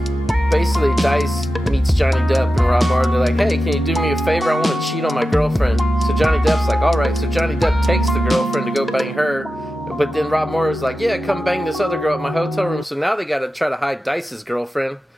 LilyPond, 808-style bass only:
\new Staff \with { instrumentName = "808-style bass" } { \clef bass \time 4/4 \key ees \dorian \tempo 4 = 131 des,8 des,4. ees,4. des,8 | ees,4. ees,2~ ees,8~ | ees,4. r2 ees8 | des,4. des,2~ des,8~ |
des,8 des,4. r2 | r1 | r1 | }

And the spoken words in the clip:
basically Dice meets Johnny Depp and Rob Martin. They're like, "Hey, can you do me a favor? I want to cheat on my girlfriend." So Johnny Depp's like, "All right." So Johnny Depp takes the girlfriend to go bang her. But then Rob Morrow's like, "Yeah, come bang this other girl at my hotel room." So now they got to try to hide Dice's girlfriend